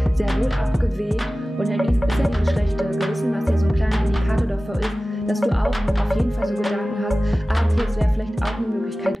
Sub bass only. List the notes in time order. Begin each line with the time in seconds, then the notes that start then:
Already playing: C2
0.20 G1
0.52 G1
0.74 D#2
1.88 A#1
2.33 D#2
2.56 D#2
3.47 D#2
3.84 A#1
4.15 A#1
4.38 G#1
5.52 D#1
5.97 G#1
6.20 G#1
7.10 G#1
7.47 D#2
7.78 D#1
8.01 A#1